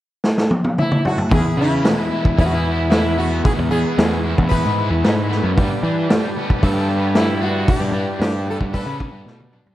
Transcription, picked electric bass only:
1.32 E2
1.57 C#3
2.38 E2
3.59 E2
3.71 E2
3.98 E2
4.38 E2
4.65 G#2
4.90 E2
5.04 G#2
5.44 F#2
5.58 G2
5.83 E3
6.63 G2
7.80 G2
7.92 G2
8.20 G2
8.61 G2
8.86 C#3
9.12 G2
9.25 B2
9.66 G3

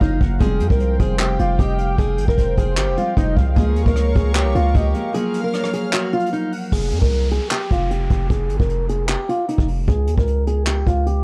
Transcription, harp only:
Already playing: F3 F#3 A#3 C#4 F4
0.39 F3 G3 G#3 C4 F4
2.96 F3 G3 G#3 C4 F4
3.55 F3 G#3 A#3 C#4 F4
4.94 F3 G#3 A#3 C#4 F4
5.12 F3 F#3 A#3 C#4 F4

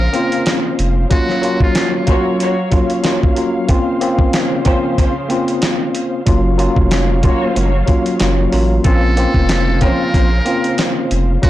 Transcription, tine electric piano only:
0.13 A#3 C4 C#4 F4
1.10 F#3 A#3 C#4 F4
1.42 F#3 A#3 C#4 F4
2.06 F#3 A#3 C#4 F4
2.70 F#3 A#3 C#4 F4
3.03 F#3 A#3 C#4 F4
3.35 F#3 A#3 C#4 F4
3.68 A#3 C4 C#4 F4
4.00 A#3 C4 C#4 F4
4.65 A#3 C4 C#4 F4
5.29 A#3 C4 C#4 F4
6.26 F#3 A#3 C#4 F4
6.57 F#3 A#3 C#4 F4
7.22 F#3 A#3 C#4 F4
7.86 F#3 A#3 C#4 F4
8.19 F#3 A#3 C#4 F4
8.51 F#3 A#3 C#4 F4
8.84 A#3 C4 C#4 F4
9.17 A#3 C4 C#4 F4
9.81 A#3 C4 C#4 F4
10.45 A#3 C4 C#4 F4
11.42 F#3 A#3 C#4 F4

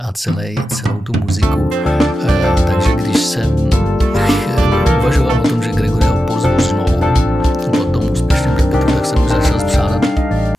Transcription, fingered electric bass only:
1.43 D2
1.86 D2
2.29 C2
2.57 F2
3.43 D2
3.72 G1
4.15 G1
4.58 F1
4.86 C2
5.15 C2
5.73 G1
6.01 F1
6.44 F1
6.87 E1
7.16 A1
7.87 F1
8.02 A1
8.16 A#1
8.30 C2
8.73 C2
9.16 A#1
9.45 F1
9.74 F1
10.31 A1

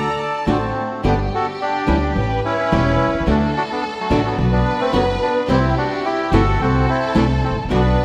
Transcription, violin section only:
Already playing: A#5
0.19 A5
1.03 G4
2.15 B4
3.28 A4
4.38 B4
5.49 G4
6.59 A4
7.71 B4

